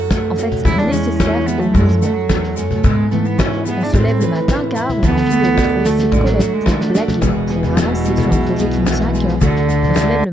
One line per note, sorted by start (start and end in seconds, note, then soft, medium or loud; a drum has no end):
0.00 0.62 F#2 medium
0.00 0.62 F#3 medium
0.00 0.10 A3 medium
0.00 0.71 F#4 medium
0.11 0.63 A3 medium
0.11 0.71 A3 medium
0.11 kick medium
0.11 cajon slap medium
0.11 snare medium
0.11 shaker medium
0.37 0.71 C#4 medium
0.37 0.63 F#4 medium
0.37 snare soft
0.37 cajon slap soft
0.37 shaker medium
0.51 cajon bass medium
0.51 snare soft
0.64 1.71 E2 medium
0.64 1.73 E2 medium
0.64 0.91 E3 medium
0.64 1.81 E3 medium
0.64 1.19 G#3 medium
0.64 1.73 C#4 medium
0.64 0.80 E4 loud
0.64 kick medium
0.64 cajon bass medium
0.64 snare soft
0.64 shaker medium
0.78 0.93 D4 medium
0.78 snare soft
0.92 1.71 E3 medium
0.92 1.47 G#3 medium
0.92 1.18 C#4 medium
0.92 snare soft
0.92 shaker medium
1.06 shaker soft
1.19 1.72 G#3 medium
1.19 1.48 C#4 medium
1.19 1.81 C#4 medium
1.19 kick medium
1.19 snare medium
1.19 cajon slap medium
1.19 shaker medium
1.46 1.75 G#3 medium
1.46 1.61 B3 medium
1.46 1.75 E4 medium
1.46 snare soft
1.46 cajon slap soft
1.46 shaker medium
1.59 1.75 A3 medium
1.59 shaker soft
1.73 2.29 F#2 medium
1.73 2.01 F#2 medium
1.73 2.00 G#3 medium
1.73 2.28 A3 medium
1.73 kick medium
1.73 cajon bass medium
1.73 snare soft
1.73 cajon slap soft
1.73 shaker medium
1.88 cajon slap soft
1.88 snare soft
2.01 2.81 F#3 medium
2.01 2.15 A3 medium
2.01 2.90 F#4 medium
2.01 snare soft
2.01 cajon slap soft
2.01 shaker medium
2.14 2.57 F#3 medium
2.29 2.57 E2 medium
2.29 2.83 A3 medium
2.29 kick medium
2.29 cajon slap medium
2.29 snare medium
2.29 shaker medium
2.44 snare soft
2.55 2.84 F#2 medium
2.55 2.69 G#3 medium
2.55 2.90 C#4 medium
2.55 cajon slap soft
2.55 snare soft
2.55 shaker medium
2.70 2.86 A3 medium
2.70 cajon bass medium
2.70 snare soft
2.84 3.90 G#2 medium
2.84 3.91 G#2 medium
2.84 3.11 G#3 medium
2.84 3.10 B3 medium
2.84 kick medium
2.84 cajon bass loud
2.84 snare soft
2.84 shaker medium
3.11 3.91 E3 medium
3.11 3.28 A3 medium
3.11 3.65 B3 medium
3.11 snare soft
3.25 3.40 B3 medium
3.25 shaker soft
3.39 3.91 G#3 medium
3.39 3.66 C#4 medium
3.39 3.99 E4 medium
3.39 kick medium
3.39 snare medium
3.39 cajon slap loud
3.39 shaker medium
3.52 snare soft
3.66 3.99 B3 medium
3.66 3.84 B3 medium
3.66 3.91 G#4 medium
3.66 snare soft
3.66 cajon slap soft
3.66 shaker medium
3.80 3.95 D4 medium
3.80 shaker soft
3.93 4.20 A2 loud
3.93 5.03 A2 medium
3.93 5.03 A3 medium
3.93 4.46 C4 medium
3.93 kick medium
3.93 cajon bass loud
3.93 snare soft
3.93 cajon slap soft
3.93 shaker medium
4.07 snare soft
4.07 cajon slap soft
4.21 5.00 E3 medium
4.21 5.09 B4 medium
4.21 snare soft
4.21 cajon slap soft
4.21 shaker medium
4.34 snare soft
4.48 5.01 A3 medium
4.48 5.09 C4 medium
4.48 kick medium
4.48 snare medium
4.48 cajon slap medium
4.48 shaker medium
4.75 5.03 E4 medium
4.75 5.09 E4 medium
4.75 snare soft
4.75 cajon slap soft
4.75 shaker medium
4.89 cajon bass medium
4.89 snare soft
5.02 6.08 D2 medium
5.02 7.22 D3 medium
5.02 5.30 A3 medium
5.02 5.87 B3 loud
5.02 kick medium
5.02 cajon bass medium
5.02 snare soft
5.02 cajon slap soft
5.02 shaker medium
5.17 snare soft
5.31 6.38 A3 medium
5.31 5.84 A3 medium
5.31 shaker medium
5.43 snare medium
5.43 shaker soft
5.58 6.11 D4 medium
5.58 6.12 D4 medium
5.58 kick medium
5.58 cajon slap medium
5.58 snare medium
5.58 shaker medium
5.85 6.66 A3 medium
5.85 6.16 A3 medium
5.85 6.93 F#4 medium
5.85 snare medium
5.85 shaker medium
5.99 snare medium
5.99 shaker soft
6.12 6.38 A1 medium
6.12 6.28 G#3 medium
6.12 6.93 D4 medium
6.12 6.67 D4 medium
6.12 cajon bass medium
6.12 kick medium
6.12 cajon slap soft
6.12 shaker medium
6.26 6.56 F#3 medium
6.26 cajon slap soft
6.26 snare medium
6.39 7.19 A3 medium
6.39 7.27 F#4 medium
6.39 cajon slap soft
6.39 snare medium
6.39 shaker medium
6.54 6.83 G#3 medium
6.66 7.28 A3 medium
6.66 7.19 D4 medium
6.66 kick medium
6.66 cajon slap medium
6.66 snare medium
6.66 shaker medium
6.81 7.21 A3 medium
6.81 snare medium
6.95 7.22 D4 medium
6.95 7.19 F#4 medium
6.95 snare medium
6.95 shaker medium
7.08 cajon bass medium
7.08 snare medium
7.08 shaker soft
7.21 8.28 E1 medium
7.21 9.41 E2 medium
7.21 9.37 B2 medium
7.21 7.49 B3 medium
7.21 8.59 G#4 medium
7.21 cajon bass medium
7.21 kick medium
7.21 snare soft
7.21 shaker medium
7.49 8.04 B3 medium
7.49 9.38 G#4 medium
7.49 snare soft
7.63 cajon bass medium
7.63 snare soft
7.76 8.84 E3 medium
7.76 8.58 B3 medium
7.76 8.31 E4 medium
7.76 cajon slap medium
7.76 snare medium
7.76 shaker loud
8.04 9.12 G#3 medium
8.04 9.41 B3 medium
8.04 snare soft
8.04 shaker medium
8.18 cajon bass medium
8.18 snare soft
8.31 9.38 B1 medium
8.31 8.86 B2 medium
8.31 8.86 E4 medium
8.31 kick medium
8.31 snare soft
8.31 shaker loud
8.46 snare soft
8.59 9.41 B3 medium
8.59 9.13 G#4 medium
8.59 snare soft
8.59 shaker medium
8.73 snare soft
8.85 9.38 E3 medium
8.85 9.47 E4 medium
8.85 cajon slap medium
8.85 snare medium
8.85 shaker medium
9.01 snare soft
9.13 9.38 G#3 medium
9.13 9.42 G#4 medium
9.13 snare soft
9.13 shaker medium
9.29 snare soft
9.41 10.25 D2 medium
9.41 10.25 D3 medium
9.41 10.25 D3 loud
9.41 9.95 A3 medium
9.41 9.69 A3 medium
9.41 10.22 D4 medium
9.41 10.25 F#4 medium
9.41 9.68 F#4 medium
9.41 cajon bass medium
9.41 kick medium
9.41 snare soft
9.41 shaker medium
9.56 snare soft
9.69 10.24 A3 medium
9.69 9.96 A4 medium
9.69 snare soft
9.69 shaker medium
9.83 cajon bass medium
9.83 snare soft
9.95 10.25 A3 medium
9.95 10.25 D4 medium
9.95 10.25 F#4 medium
9.95 cajon slap medium
9.95 snare medium
9.95 shaker loud